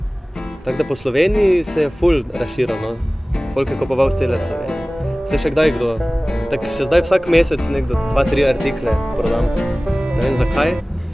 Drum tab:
HH |------|------|------|------|
SD |------|------|------|------|
BD |------|------|------|------|

HH |------|------|------|------|
SD |------|------|------|------|
BD |------|------|------|------|

HH |x-x-x-|x-x-x-|x-x-x-|
SD |--o-o-|--o-o-|--o-o-|
BD |o-----|o-----|o-----|